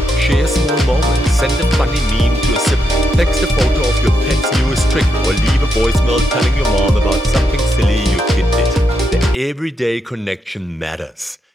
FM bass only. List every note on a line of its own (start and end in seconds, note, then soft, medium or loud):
0.00 0.10 D#1 medium
0.09 0.38 A#1 medium
0.56 0.64 A#1 loud
0.92 1.20 A#1 medium
1.26 1.56 A#1 medium
1.62 1.98 A#1 medium
1.96 2.26 D#1 medium
2.43 2.52 D#1 loud
2.79 3.08 D#1 medium
3.13 3.43 D#1 medium
3.50 3.85 D#1 medium
3.84 4.13 G#1 medium
4.31 4.39 G#1 loud
4.67 4.96 G#1 medium
5.01 5.31 G#1 medium
5.37 5.73 G#1 medium
5.71 6.01 D#1 medium
6.18 6.27 D#1 loud
6.55 6.83 D#1 medium
6.88 7.18 D#1 medium
7.25 7.60 D#1 medium
7.59 7.88 A#1 medium
8.06 8.14 A#1 loud
8.42 8.70 A#1 medium
8.76 9.06 A#1 medium
9.12 9.35 A#1 medium